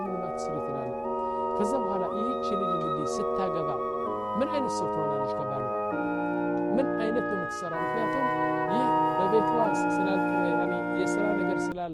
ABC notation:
X:1
M:4/4
L:1/8
Q:1/4=62
K:Ebm
V:1 name="Flute"
g a b2 e'2 d'2 | c' b2 a3 z2 | =b2 _b2 a2 f2 |]
V:2 name="Oboe"
e2 e2 e4 | e4 B z A2 | ^F2 A2 B2 B2 |]
V:3 name="Clarinet"
G2 G2 G4 | E4 =D3 z | ^D4 =D2 D2 |]
V:4 name="French horn" clef=bass
B,2 B,2 B,4 | A,4 F,3 z | ^D,4 F,2 F,2 |]
V:5 name="Bassoon" clef=bass
E,,8 | A,,4 B,,3 z | =B,,4 _B,,4 |]